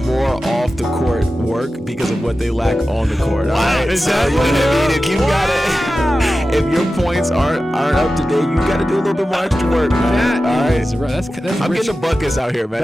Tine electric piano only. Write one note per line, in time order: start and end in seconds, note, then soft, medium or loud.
0.00 0.66 B2 medium
0.00 0.67 D3 medium
0.00 0.67 A3 medium
0.00 0.67 C#4 medium
0.00 0.67 E4 medium
0.82 2.16 E3 medium
0.82 2.16 B3 medium
0.82 2.16 C#4 medium
0.82 2.16 D4 medium
0.82 2.17 F#4 medium
0.82 2.17 G#4 medium
2.65 2.80 E3 medium
2.65 2.80 B3 medium
2.65 2.80 C#4 medium
2.65 2.80 D4 medium
2.65 2.80 F#4 medium
2.65 2.81 B4 medium
3.19 4.22 C#3 medium
3.19 4.22 C#4 medium
3.19 4.22 E4 medium
3.19 4.22 G#4 medium
3.19 4.23 B4 loud
4.37 5.16 C3 medium
4.37 5.17 C4 medium
4.37 5.17 D4 medium
4.37 5.17 E4 medium
4.37 5.17 B4 loud
5.81 5.96 C3 medium
5.81 5.96 C4 medium
5.81 5.95 D4 medium
5.81 5.96 D#4 medium
5.81 5.96 F4 medium
5.81 5.96 A#4 medium
5.95 6.98 B2 medium
5.95 6.98 B3 medium
5.95 6.98 C#4 medium
5.95 6.98 D4 medium
5.95 6.98 E4 medium
5.95 6.99 A4 medium
7.14 7.54 E3 medium
7.14 7.54 B3 medium
7.14 7.54 C#4 medium
7.14 7.54 D4 medium
7.14 7.54 F#4 medium
7.14 7.54 G#4 medium
7.93 8.22 E3 medium
7.93 8.22 B3 medium
7.93 8.22 C#4 loud
7.93 8.22 D4 medium
7.93 8.22 F#4 loud
7.93 8.22 G#4 medium
8.57 8.82 E3 medium
8.57 8.82 B3 medium
8.57 8.82 C#4 medium
8.57 8.83 D4 medium
8.57 8.83 F#4 medium
8.57 8.83 B4 medium
9.50 9.79 B2 medium
9.50 9.79 B3 medium
9.50 9.80 D4 loud
9.50 9.80 E4 medium
9.50 9.80 A4 medium
9.50 9.79 C#5 medium
9.90 10.19 B2 loud
9.90 10.19 B3 loud
9.90 10.19 C#4 loud
9.90 10.19 D4 loud
9.90 10.20 E4 medium
9.90 10.20 A4 medium
10.69 11.25 C#3 soft
10.69 11.26 G#3 soft
10.69 11.26 B3 medium
11.88 12.11 F#4 medium
12.13 12.26 A4 medium
12.27 12.39 D3 medium
12.27 12.39 A3 soft
12.27 12.39 C#4 medium
12.27 12.39 B4 medium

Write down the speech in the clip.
do more off the court work because of what they lack on the court. all Wow, right? is So, that you know what what I mean? If you got it, if your points aren't aren't up to date, you got to do a little bit more extra work, man. That all right? is right. That's that's I'm rich. getting the buckets out here, man.